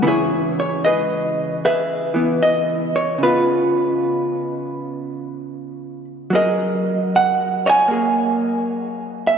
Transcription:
0.02 C#3 E3 B3
0.07 E4 G#4 C#5
0.60 C#5
0.85 G#4 B4 D#5
1.65 G#4 B4 E5
2.14 E3 B3
2.43 D#5
2.96 C#5
3.18 C#3
3.23 B3 D#4 F4 B4
3.27 F4
6.30 F#3
6.35 G#4 A#4 D#5
7.16 F#5
7.66 C#5 D#5 G#5
7.88 A#3 G#4
9.27 E5

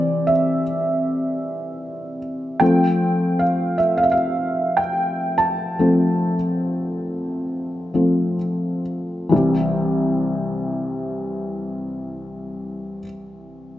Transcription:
Already playing: C3 E3 C4 D5
0.27 E5
2.60 F3 A3 C4 G5
3.39 F5
3.78 E5
3.98 F5
4.03 E5
4.12 F5
4.77 G5
5.38 A5
5.79 F3 A3 C4
7.94 F3 A3 C4
9.29 C2 E3 G3
9.33 C4 G4

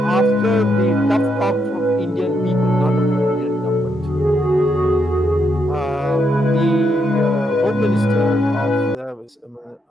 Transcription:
Already playing: G#3 B4
0.11 A2 C#4
1.94 B2 F#3 D4 A4
3.77 E2 D3 F#4 G#4
5.61 C#3 G#3 E4 B4
7.44 A2 C#4

